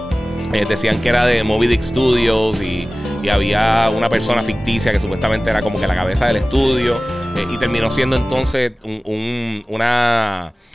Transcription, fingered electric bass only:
0.11 E1
0.50 B1
0.91 E2
1.31 D2
1.72 E1
2.12 G#1
2.52 E1
2.93 D2
3.33 A1
3.73 E2
4.14 A2
4.52 G1
4.94 F1
5.35 A1
5.76 F1
6.15 D2
6.55 D2
6.81 F2
7.08 F2
7.63 D2
8.03 C2
8.17 G2
8.44 D2

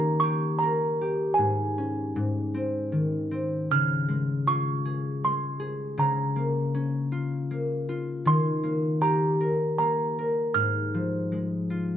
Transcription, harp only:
Already playing: D#3 A#3 C#4 F4 G4
0.23 G4
0.63 A#4
1.01 G4
1.38 G#2
1.78 C#4
2.16 G#2
2.54 C4
2.92 D#3
3.31 C4
3.71 C#3
4.08 G#3
4.47 F4
4.85 G#4
5.24 G#3
5.60 G#4
5.98 C#3
6.36 A#3
6.75 C#4
7.12 F4
7.51 A#3
7.89 F4
8.25 D#3
8.63 A#3
9.01 G4
9.41 A#4
9.79 A#3
10.19 A#4
10.54 G#2
10.94 F3
11.32 G#3
11.70 F4

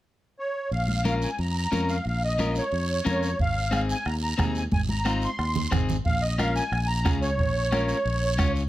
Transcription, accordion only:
0.39 C#5
0.73 F5
1.07 F5
1.23 G#5
1.40 A#5
1.57 A#5
1.90 F5
2.08 F5
2.24 D#5
2.58 C#5
3.07 C#5
3.41 F5
3.75 F5
3.91 G#5
4.07 A#5
4.23 A#5
4.57 G#5
4.73 G#5
4.90 A#5
5.24 C6
6.06 F5
6.22 D#5
6.39 F5
6.55 G#5
6.87 A#5
7.22 C#5

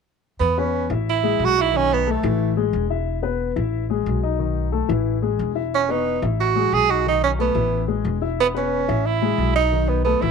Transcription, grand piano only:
0.58 B3 B4
0.91 E4 E5
1.23 G#3 G#4
1.57 D#4 D#5
1.73 D#3 D#4
2.07 A3 A4
2.24 E3 E4
2.57 G#3 G#4
2.90 E4 E5
3.22 B3 B4
3.56 E4 E5
3.90 G#3 G#4
4.23 D#4 D#5
4.39 D#3 D#4
4.72 A3 A4
4.88 E3 E4
5.22 G#3 G#4
5.55 E4 E5
5.89 B3 B4
6.22 E4 E5
6.55 G#3 G#4
6.89 D#4 D#5
7.06 D#3 D#4
7.39 A3 A4
7.55 E3 E4
7.88 G#3 G#4
8.22 E4 E5
8.54 B3 B4
8.88 E4 E5
9.22 G#3 G#4
9.54 D#4 D#5
9.72 D#3 D#4
10.06 A3 A4
10.22 E3 E4

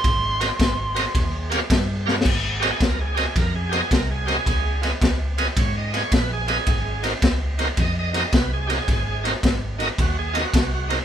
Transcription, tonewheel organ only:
0.40 F#4 A#4 C5 D#5
0.95 F#4 A#4 C5 D#5
1.50 G4 A#4 C#5 F5
2.06 G4 A#4 C#5 F5
2.60 F#4 G4 A#4 C5 D#5
2.64 G#4
2.83 A#4
3.01 G#4
3.15 F#4 G4 A#4 C5 D#5
3.19 G#4
3.37 A#4
3.56 G#4
3.69 F#4 G4 A#4 C5 D#5
3.74 G#4
3.93 A#4
4.11 G#4
4.26 F#4 G4 G#4 A#4 C5 D#5
4.82 F4 G#4 B4 D#5
5.38 F4 G#4 B4 D#5
5.59 C#5
5.77 D#5
5.93 F4 G#4 B4 D#5
5.97 C#5
6.15 B4
6.33 G#4
6.48 F4 G4 G#4 B4 D#5
6.52 G#4
7.03 D#4 F#4 A#4 C5
7.58 D#4 F#4 A#4 C5
7.79 D#5
7.99 D#5
8.13 D#4 F#4 A#4 C5 D#5
8.35 B4
8.53 G#4
8.67 D#4 F#4 G4 A#4 C5
8.72 G#4
9.24 D#4 F#4 A#4 C5
9.79 D#4 F#4 A#4 D#5
10.01 F#4
10.19 G#4
10.33 D#4 F4 F#4 A#4 D#5
10.38 F#4
10.74 F#4
10.89 D#4 F#4 A#4 C5

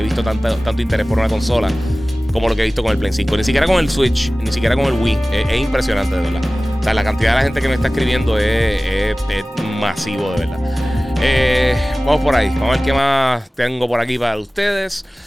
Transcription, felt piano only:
Already playing: A#2 D#3 G3 C4
0.88 A#2 D#3 G3
0.93 C4
1.47 A#2 D#3
1.52 G3 D#4
2.87 A#2 D#3 G3
2.91 C4
3.46 A#2 D#3 G3
3.50 C4
4.04 A#2 D#3 G3
4.09 C4
4.61 A#2 D#3
4.67 G3 C4
7.20 A#2 D#3 G3
7.25 C4
7.78 A#2 D#3
7.84 G3 D4
10.36 A#2 D#3 G3 C4
10.93 A#2 D#3
10.99 G3 C4

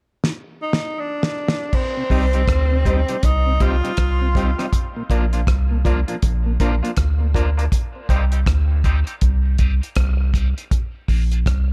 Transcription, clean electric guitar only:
2.10 G3 C4 D#4 G4
2.34 G3 C4 D#4 G4
2.86 G3 C4 D#4 G4
3.09 G3 C4 D#4 G4
3.61 G3 C4 D#4 G4
3.84 G3 C4 D#4 G4
4.35 G3 C4 D#4 G4
4.58 G3 C4 D#4 G4
5.10 F3 A#3 D4 F4
5.33 F3 A#3 D4 F4
5.85 F3 A#3 D4 F4
6.08 F3 A#3 D4 F4
6.60 F3 A#3 D4 F4
6.83 F3 A#3 D4 F4
7.34 F3 A#3 D4 F4
7.57 F3 A#3 D4 F4
8.09 G3 C4 D#4 G4
8.32 G3 C4 D#4 G4
8.84 G3 C4 D#4 G4
9.07 G3 C4 D#4 G4
9.59 G3 C4 D#4 G4
9.81 G3 C4 D#4 G4
10.33 G3 C4 D#4 G4
10.57 G3 C4 D#4 G4
11.08 F3 A#3 D4 F4
11.32 F3 A#3 D4 F4

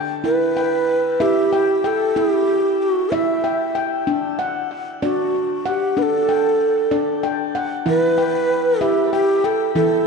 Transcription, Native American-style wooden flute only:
0.26 B4
1.22 G4
1.86 A4
2.17 G4
2.82 F#4
3.14 E5
5.03 F#4
5.68 G4
5.98 B4
6.02 A4
7.89 B4
8.82 G4
9.13 G4
9.45 A4
9.76 A4

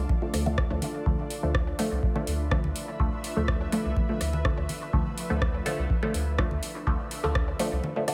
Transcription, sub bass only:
0.34 D2
0.71 D2
1.06 D2
1.43 D2
1.91 C2
2.27 D2
2.64 D2
3.00 D2
3.37 D2
3.85 C2
4.21 D2
4.58 D2
4.93 D2
5.30 D2
5.79 C2
6.14 D2
6.51 D2
6.87 D2
7.24 D2
7.72 C2

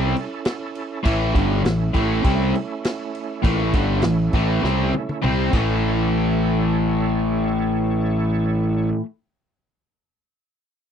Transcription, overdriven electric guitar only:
Already playing: C3 G3 C4
1.03 A2 E3 A3
1.34 G2 D3 G3
1.64 A2 E3
1.93 A2 E3 A3
2.23 C3 G3 C4
3.42 A2 E3 A3
3.74 G2 D3 G3
4.04 A2 E3
4.34 A2 E3 A3
4.63 C3 G3 C4
5.22 C3 G3 C4
5.51 A2 E3
5.55 A3

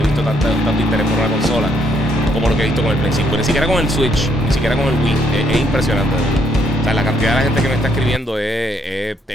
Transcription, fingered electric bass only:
Already playing: A#1
0.41 A1
1.44 A#1
2.45 C2
3.48 A1
4.13 F1
4.50 D1
5.52 F1
6.55 A1
7.20 C2
7.57 A#1

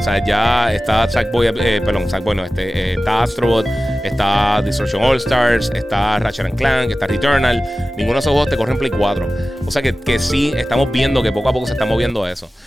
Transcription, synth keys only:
Already playing: C4 F4 A4 C5
1.59 C4 F4 C5 A5
3.43 C4 E4 G4 C5
5.26 D4 F4 A#4 D5
7.09 C4 F4 A4 C5
8.92 C4 F4 A4 C5
10.07 C4 F4 A4 D5
10.75 C4 E4 G4 C5

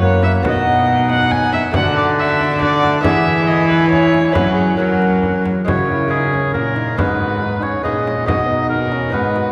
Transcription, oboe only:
0.02 F#5
0.45 F#5
1.74 F#5
2.62 F#5
3.05 G#5
4.35 F#5
4.78 F#5
5.67 C#5
6.10 G#4
6.54 A#4
6.98 B4
7.63 C#5
7.84 D#5
8.27 D#5
8.69 A#4
9.14 B4

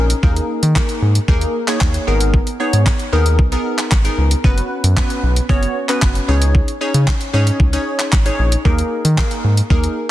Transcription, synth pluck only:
Already playing: C#4 D#4 G#4 A#4
0.23 A#3 D#4 G#4 A#4
0.75 A#3 D#4 G#4 A#4
1.28 A#3 D#4 G#4 A#4
1.68 A#3 D#4 G#4 C#5
2.07 B3 D#4 G#4 A#4
2.60 B3 D#4 G#4 C#5
3.12 B3 D#4 G#4 A#4
3.52 B3 D#4 G#4 A#4
4.04 B3 D#4 G#4 A#4
4.44 B3 C#4 F#4 B4
4.97 B3 C#4 F#4 B4
5.49 B3 C#4 F#4 C#5
5.89 B3 C#4 F#4 B4
6.28 C#4 D#4 G#4 C#5
6.81 C#4 D#4 G#4 C#5
7.33 C#4 D#4 G#4 C#5
7.73 C#4 D#4 G#4 C#5
8.25 C#4 D#4 G#4 C#5
8.65 A#3 D#4 G#4 A#4
9.18 A#3 D#4 G#4 A#4
9.70 A#3 D#4 G#4 A#4

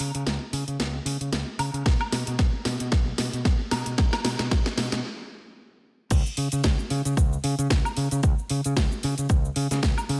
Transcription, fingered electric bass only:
0.15 C#3
0.26 C#2
0.53 C#3
0.68 C#3
0.79 C#2
1.05 C#3
1.21 C#3
1.32 C#2
1.59 C#3
1.74 C#3
1.86 B1
2.12 B2
2.27 B2
2.39 B1
2.65 B2
2.80 B2
2.92 B1
3.19 B2
3.33 B2
3.45 B1
3.72 B2
3.86 B2
3.98 B1
4.25 B2
4.39 B2
4.51 B1
4.78 B2
4.92 B2
6.11 C#2
6.38 C#3
6.53 C#3
6.64 C#2
6.90 C#3
7.05 C#3
7.17 C#2
7.44 C#3
7.59 C#3
7.70 C#2
7.97 C#3
8.12 C#3
8.23 C#2
8.50 C#3
8.66 C#3
8.76 C#2
9.04 C#3
9.18 C#3
9.30 C#2
9.56 C#3
9.71 C#3
9.83 C#2
10.09 C#3

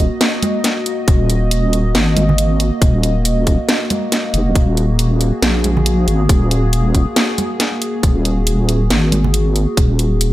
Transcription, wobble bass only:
Already playing: D#1
1.08 D#1
1.95 G#1
2.82 D#1
4.34 F1
4.47 D#1
4.56 D#1
5.42 A#1
6.08 G#1
6.29 D#1
8.03 D#1
8.90 G#1
9.77 D#1

